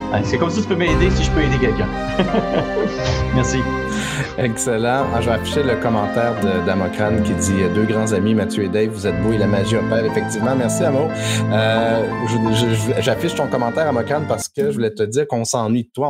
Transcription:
Already playing: double bass section F1, grand piano F2 G#3 G#4 C5 F5, french horn section G#3 C4, viola section C4 G#4, cello section C4, clarinet D#4, violin section C5
0.15 double bass section G1, grand piano G2, french horn section F3 D4, viola section G3 F4, cello section B3, clarinet D4, violin section B4
0.42 grand piano G3
0.66 grand piano F4 G4
0.87 double bass section C2, grand piano C2 C5, cello section C3, viola section C3 G3, french horn section G3 C4, violin section G4, flute section G4, oboe G4, concert bass drum, crash
1.05 viola section D#3
1.24 viola section G3
1.41 viola section C4
1.59 grand piano G3 C4 G4, viola section G3
1.77 viola section D#3
1.93 viola section C3, oboe D#5, flute section D#5, violin section D#5, grand piano G5
2.12 viola section D#3
2.28 viola section G3, oboe D5, flute section D5, violin section D5, grand piano F5
2.47 viola section C4
2.65 viola section G3
2.82 viola section D#3
2.97 double bass section C2, grand piano C2 D#5, cello section C3, viola section C3, oboe C5, violin section C5, flute section C5
3.15 viola section D#3
3.32 viola section G3
3.47 viola section C4
3.64 viola section G3, grand piano G3 C4 G4
3.82 viola section D#3
3.98 viola section C3
4.17 viola section D#3
4.33 viola section G3
4.51 viola section C4
4.67 viola section G3
4.85 viola section D#3
5.01 double bass section F1, grand piano F2 C5, cello section F2, viola section C3 A3, french horn section A3 C4, violin section F4 A4, flute section A4, oboe A4
5.18 viola section F3
5.34 viola section A3
5.51 viola section C4, oboe A#4, flute section A#4, violin section A#4, grand piano D5
5.68 viola section A3, grand piano A3 C4 F4 D#5, flute section C5, oboe C5, violin section C5
5.86 viola section F3, violin section D5, oboe D5, flute section D5, grand piano F5
6.02 viola section C3, oboe D#5, violin section D#5, flute section D#5, grand piano G5
6.19 viola section F3
6.37 viola section A3, oboe C5, flute section C5, violin section C5, grand piano F5
6.54 viola section C4
6.71 viola section A3
6.87 viola section F3
7.03 double bass section F1, cello section F2, grand piano F2 D#5, viola section C3, oboe C5, flute section C5, violin section C5
7.22 viola section F3
7.38 viola section A3
7.55 viola section C4
7.73 grand piano A3 C4 F4, viola section A3
7.90 viola section F3
8.06 viola section C3
8.23 viola section F3
8.39 viola section A3
8.56 viola section C4
8.73 viola section A3
8.89 viola section F3
9.05 double bass section A1, grand piano A2 E5, cello section A2, viola section E3 C4, french horn section A3 C4, violin section A4 C5, oboe C5, flute section C5
9.23 viola section A3, violin section E4
9.39 viola section E3 C4, violin section A4
9.56 viola section A3, violin section E4
9.72 double bass section A1, cello section A2, viola section E3, grand piano A3 C4 E4, violin section A4
9.77 viola section C4
9.91 viola section A3, violin section E4
10.07 viola section E3 C4, violin section A4 G5, oboe G5, flute section G5, grand piano A#5
10.24 viola section A3, violin section E4
10.41 double bass section A1, cello section A2, viola section E3 C4, violin section A4 E5, oboe E5, flute section E5, grand piano A5
10.57 viola section A3, violin section E4
10.75 viola section E3 C4, violin section A4
10.92 viola section A3, violin section E4
11.08 double bass section A1, grand piano A2 E5, cello section A2, viola section E3 C4, violin section A4 C5, flute section C5, oboe C5
11.27 viola section A3, violin section E4
11.43 viola section E3 C4, violin section A4
11.59 viola section A3, violin section E4 D#5, flute section D#5, oboe D#5, grand piano G5
11.76 double bass section A1, cello section A2, viola section E3 C4, grand piano A3 C4 E4 A5, violin section A4 E5, oboe E5, flute section E5
11.93 viola section A3, violin section E4 G5, flute section G5, oboe G5, grand piano A#5
12.11 viola section E3 C4, violin section A4 A5, oboe A5, flute section A5, grand piano C6
12.27 viola section A3, violin section E4
12.45 double bass section A1, cello section A2, viola section E3 C4, violin section A4 E5, flute section E5, oboe E5, grand piano A5
12.63 viola section A3, violin section E4
12.79 viola section E3 C4, violin section A4
12.97 viola section A3, violin section E4
13.12 double bass section G1, timpani G2, cello section G2, grand piano G2 D5, french horn section D3 A#3, viola section G3 D4, violin section A#4, oboe A#4, flute section A#4
13.31 viola section A#3, violin section G4
13.48 viola section G3 D4, violin section A#4
13.66 viola section A#3, violin section G4
13.82 double bass section G1, cello section G2, viola section G3 D4, grand piano A#3 D4 G4, violin section A#4
14.00 viola section A#3, violin section G4
14.16 viola section G3 D4, violin section A#4 F5, oboe F5, flute section F5, grand piano A5
14.36 viola section A#3, violin section G4

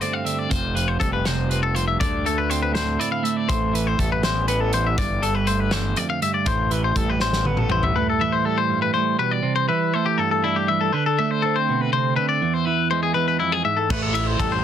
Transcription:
Already playing: clean electric guitar G2 D3 A3
0.01 clean electric guitar C4 D5, closed hi-hat
0.13 clean electric guitar F5
0.24 clean electric guitar D3 E5, closed hi-hat
0.39 clean electric guitar D5
0.50 fingered electric bass F1, clean electric guitar F2 C5, kick, closed hi-hat
0.75 clean electric guitar F3 B4, closed hi-hat
0.88 clean electric guitar C5
1.00 fingered electric bass F1, clean electric guitar G3 A4, kick, closed hi-hat
1.13 clean electric guitar B4
1.25 clean electric guitar C3 C5, snare, closed hi-hat
1.50 clean electric guitar C4 B4, closed hi-hat
1.63 clean electric guitar A4
1.75 clean electric guitar F3 C5, closed hi-hat
1.88 clean electric guitar E5
2.00 fingered electric bass D2, clean electric guitar D3 D5, kick, closed hi-hat
2.25 clean electric guitar A3 A4, closed hi-hat
2.38 clean electric guitar B4
2.50 clean electric guitar C4 C5, closed hi-hat
2.63 clean electric guitar B4
2.72 clean electric guitar A2 C5, snare, closed hi-hat
2.99 clean electric guitar E4 D5, closed hi-hat
3.12 clean electric guitar F5
3.23 clean electric guitar A3 E5, closed hi-hat
3.36 clean electric guitar D5
3.49 fingered electric bass A1, clean electric guitar A2 C5, kick, closed hi-hat
3.73 clean electric guitar E3 B4, closed hi-hat
3.87 clean electric guitar C5
3.99 fingered electric bass A1, clean electric guitar G3 A4, kick, closed hi-hat
4.12 clean electric guitar B4
4.22 clean electric guitar E2 C5, snare, closed hi-hat
4.48 clean electric guitar B3 B4, closed hi-hat
4.60 clean electric guitar A4
4.73 clean electric guitar E3 C5, closed hi-hat
4.87 clean electric guitar E5
4.98 fingered electric bass G1, clean electric guitar G2 D5, kick, closed hi-hat
5.22 clean electric guitar D3 A4, closed hi-hat
5.35 clean electric guitar B4
5.47 clean electric guitar A3 C5, closed hi-hat
5.60 clean electric guitar B4
5.71 clean electric guitar E2 C5, snare, closed hi-hat
5.96 clean electric guitar F2 D5, closed hi-hat
6.10 clean electric guitar F5
6.22 clean electric guitar G2 E5, closed hi-hat
6.34 clean electric guitar D5
6.46 fingered electric bass A1, clean electric guitar A2 C5, kick, closed hi-hat
6.71 clean electric guitar E3 B4, closed hi-hat
6.84 clean electric guitar C5
6.96 fingered electric bass A1, clean electric guitar G3 A4, kick, closed hi-hat
7.10 clean electric guitar B4
7.20 clean electric guitar E2 C5, snare
7.33 snare
7.45 clean electric guitar B3 B4, high tom
7.57 clean electric guitar A4, mid tom
7.70 clean electric guitar E3 C5, mid tom
7.83 clean electric guitar E5, floor tom
7.95 clean electric guitar A2 B4
8.09 clean electric guitar A4
8.20 clean electric guitar E3 E5
8.32 clean electric guitar C5
8.45 clean electric guitar G3 A4
8.58 clean electric guitar C5
8.70 clean electric guitar G2
8.82 clean electric guitar B4
8.94 clean electric guitar A2 C5
9.19 clean electric guitar B2 B4
9.31 clean electric guitar D5
9.43 clean electric guitar C3
9.56 clean electric guitar C5
9.69 clean electric guitar E3 B4
9.94 clean electric guitar A3 C5
10.06 clean electric guitar G4
10.18 clean electric guitar G2 A4
10.31 clean electric guitar A4
10.44 clean electric guitar D4 E4
10.56 clean electric guitar G4
10.68 clean electric guitar E3 E5
10.81 clean electric guitar A4
10.92 clean electric guitar D3 B4
11.06 clean electric guitar A4
11.19 clean electric guitar A3 E5
11.31 clean electric guitar C5
11.42 clean electric guitar C4 A4
11.56 clean electric guitar C5
11.69 clean electric guitar B2
11.81 clean electric guitar B4
11.93 clean electric guitar C3 C5
12.16 clean electric guitar D3 B4
12.29 clean electric guitar D5
12.42 clean electric guitar E2
12.54 clean electric guitar C5
12.65 clean electric guitar E3 B4
12.91 clean electric guitar G#3 C5
13.03 clean electric guitar G#4
13.14 clean electric guitar E2 B4
13.28 clean electric guitar B4
13.40 clean electric guitar F2 E4
13.52 clean electric guitar G#4
13.65 clean electric guitar G#2 E5
13.77 clean electric guitar A4
13.90 fingered electric bass A1, clean electric guitar A2 B4, kick, crash
14.02 clean electric guitar A4
14.13 clean electric guitar E3 E5, ride
14.27 clean electric guitar C5
14.39 fingered electric bass A1, clean electric guitar G3 A4, kick, ride
14.52 clean electric guitar C5

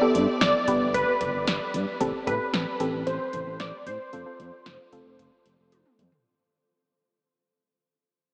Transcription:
Already playing: analog polysynth D5
0.01 synth pluck B3 G4 A4
0.15 analog synth bass G2, closed hi-hat
0.41 analog synth bass G1, analog polysynth D5, snare, closed hi-hat
0.68 analog synth bass G1, synth pluck B3 G4 B4, kick, closed hi-hat
0.81 analog synth bass G1
0.94 analog synth bass G1, analog polysynth B4, kick, closed hi-hat
1.21 analog synth bass G1, kick, closed hi-hat
1.34 analog synth bass G1
1.47 analog synth bass G1, snare, closed hi-hat
1.74 analog synth bass G2, closed hi-hat
2.01 analog synth bass A1, synth pluck C4 G4 A4, kick, closed hi-hat
2.27 analog synth bass A2, synth pluck C4 G4 A4, analog polysynth B4, kick, closed hi-hat
2.54 analog synth bass A1, snare, closed hi-hat
2.80 analog synth bass A1, synth pluck C4 G4 A4, closed hi-hat
2.93 analog synth bass A1
3.07 analog synth bass A1, analog polysynth C5, closed hi-hat
3.33 analog synth bass A1, kick, closed hi-hat
3.47 analog synth bass A1
3.60 analog synth bass A1, analog polysynth D5, snare, closed hi-hat
3.86 analog synth bass A2, analog polysynth C5, closed hi-hat
4.13 analog synth bass F1, synth pluck C4 F4 A4, closed hi-hat
4.26 synth pluck C4 F4 A4
4.40 analog synth bass F2, closed hi-hat
4.66 analog synth bass F1, snare, closed hi-hat
4.93 analog synth bass F1, synth pluck C4 F4 A4, kick, closed hi-hat
5.06 analog synth bass F1
5.19 analog synth bass F1, kick, closed hi-hat
5.46 analog synth bass F1, closed hi-hat
5.59 analog synth bass F1
5.72 analog synth bass F1, closed hi-hat, high tom
5.86 mid tom
5.99 analog synth bass F2, closed hi-hat, mid tom
6.12 floor tom

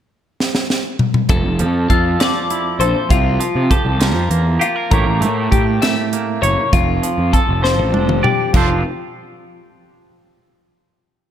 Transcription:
0.40 snare
0.55 snare
0.70 snare
0.99 mid tom
1.14 mid tom
1.29 picked electric bass F1, clean electric guitar F2 A4, kick, closed hi-hat
1.45 picked electric bass F1
1.59 picked electric bass F2, clean electric guitar F3, closed hi-hat
1.90 picked electric bass F2, clean electric guitar F4 A4, kick, closed hi-hat
2.20 clean electric guitar F3 D5, snare, closed hi-hat
2.50 clean electric guitar E4, closed hi-hat
2.80 picked electric bass A#1, clean electric guitar A4 C5, closed hi-hat
3.09 picked electric bass C2, clean electric guitar C3 F4, kick, closed hi-hat
3.40 clean electric guitar F3, closed hi-hat
3.55 picked electric bass C3
3.70 clean electric guitar G4 A4, kick, closed hi-hat
3.85 picked electric bass C2
4.00 clean electric guitar F3 A#4, snare, closed hi-hat
4.15 picked electric bass F2
4.30 picked electric bass E2, clean electric guitar A#3, closed hi-hat
4.59 clean electric guitar F4 G4, closed hi-hat
4.76 clean electric guitar A#4
4.91 picked electric bass A1, clean electric guitar A2 A3 A#3 G4 A#4 C#5, kick, closed hi-hat
5.07 picked electric bass A1
5.21 picked electric bass A2, clean electric guitar A3, closed hi-hat
5.51 picked electric bass A2, clean electric guitar G4, kick, closed hi-hat
5.82 clean electric guitar A3 E5, snare, closed hi-hat
6.13 clean electric guitar A#3, closed hi-hat
6.42 picked electric bass F#1, clean electric guitar C#5, closed hi-hat
6.73 picked electric bass F1, clean electric guitar F2 F4, kick, closed hi-hat
7.03 clean electric guitar F3, closed hi-hat
7.18 picked electric bass F2
7.33 clean electric guitar A4, kick, closed hi-hat
7.49 picked electric bass F1
7.62 clean electric guitar F3 C5, snare
7.79 picked electric bass A1
7.93 picked electric bass F1, clean electric guitar D4, high tom
8.09 mid tom
8.23 clean electric guitar G4 D5, mid tom
8.53 picked electric bass F1, clean electric guitar F2 F3 D4 F4 A4 C5, kick, crash

